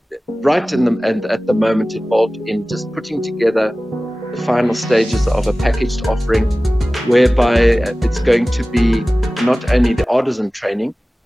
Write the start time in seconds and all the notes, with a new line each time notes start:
0.28 F#3 A#3 C#4 A#4
0.74 F#3 A#3 C#4 F#4 A#4
1.05 A#4
1.19 A#4
1.49 E3 G#3 C#4 G#4
1.80 F#4
1.96 E3 G#3 C#4 G#4
2.10 G#4
2.40 G#4
2.70 D#3 F#3 B3 F#4 B4, riser
3.17 D#3 F#3 B3 F#4
3.62 G#4
3.78 B4
3.92 D#3 F#3 B3 F#4 B4
4.22 B4
4.38 D#3 F#3 B3 F#4
4.83 D#3 F#3 B3 F#4
5.13 F#1 C#3 F#3 A#3 F#4, kick, crash, shaker
5.29 shaker
5.43 closed hi-hat, shaker
5.59 F#1 C#3 F#3 A#3 F#4 A#4, kick, shaker
5.74 cross-stick, shaker
5.90 shaker
6.04 F#1 A#4, cross-stick, closed hi-hat, shaker
6.20 shaker
6.34 C#2 E3 G#3 C#4 E4 G#4, kick, shaker
6.51 shaker
6.65 F#4, kick, closed hi-hat, shaker
6.81 C#2 E3 G#3 C#4 G#4, shaker
6.95 cross-stick, clap, shaker
7.11 G#4, shaker
7.25 kick, closed hi-hat, shaker
7.41 G#4, cross-stick, shaker
7.55 B1 D#3 F#3 B3 F#4, kick, shaker
7.72 shaker
7.86 closed hi-hat, shaker
8.02 A#1 D#3 F#3 B3 F#4 B4, kick, shaker
8.16 cross-stick, shaker
8.32 shaker
8.47 B1 B4, closed hi-hat, shaker
8.63 shaker
8.77 D#3 F#3 B3 F#4 G#4, kick, shaker
8.93 cross-stick, shaker
9.07 F#4, kick, closed hi-hat, shaker
9.23 D#3 F#3 B3 F#4, cross-stick, shaker
9.38 cross-stick, clap, shaker
9.54 shaker
9.68 D#3 F#3 B3 F#4, kick, closed hi-hat, shaker
9.84 cross-stick, shaker
9.98 F#1 C#3 F#3 A#3 F#4, kick, shaker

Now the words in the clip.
right in the and at the moment involved in just putting together the final stages of a packaged offering whereby uh, it's going to be not only the artisan training,